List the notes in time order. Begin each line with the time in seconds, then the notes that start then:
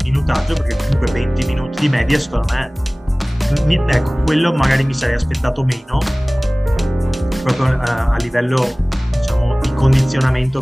Already playing: D#3 A#3 C4 D4 G4 G#4
0.00 C2, kick, closed hi-hat
0.21 D#2
0.35 F1 D#5, snare, clap, closed hi-hat
0.56 D5, kick, closed hi-hat
0.71 G1 C5, snare, closed hi-hat
0.92 A#4, kick
1.05 F1 F3 G#3 C4, closed hi-hat
1.09 D4 G4
1.42 closed hi-hat
1.79 snare, clap, closed hi-hat
2.15 closed hi-hat
2.36 G#1
2.49 closed hi-hat
2.86 closed hi-hat
3.07 F1
3.21 A#1, snare, clap, closed hi-hat
3.42 D5, closed hi-hat
3.57 A#1 C5, closed hi-hat
3.78 G#4
3.90 C2 D#3 A#3 C4, closed hi-hat
3.95 D4 G4
4.28 closed hi-hat
4.64 snare, clap, closed hi-hat
5.01 closed hi-hat
5.21 D#2
5.35 closed hi-hat
5.72 closed hi-hat
5.93 A#1
6.07 C2 D#5, snare, clap, closed hi-hat
6.28 D5, closed hi-hat
6.42 G1 C5, closed hi-hat
6.66 A#4
6.76 F1 F3 G#3 C4, closed hi-hat
6.81 D4 G4
7.14 closed hi-hat
7.50 snare, clap, closed hi-hat
7.87 closed hi-hat
8.07 G#1
8.20 closed hi-hat
8.57 closed hi-hat
8.78 F1
8.93 A#1, snare, clap, closed hi-hat
9.13 D5, closed hi-hat
9.28 A#1 C5, closed hi-hat
9.50 G#4
9.62 C2 D#3 A#3 C4, closed hi-hat
9.67 D4 G4
9.99 closed hi-hat
10.21 closed hi-hat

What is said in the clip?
minutaggio, perché comunque 20 minuti di media, secondo me, mi, ecco, quello magari mi sarei aspettato meno, proprio a, a livello, diciamo, di condizionamento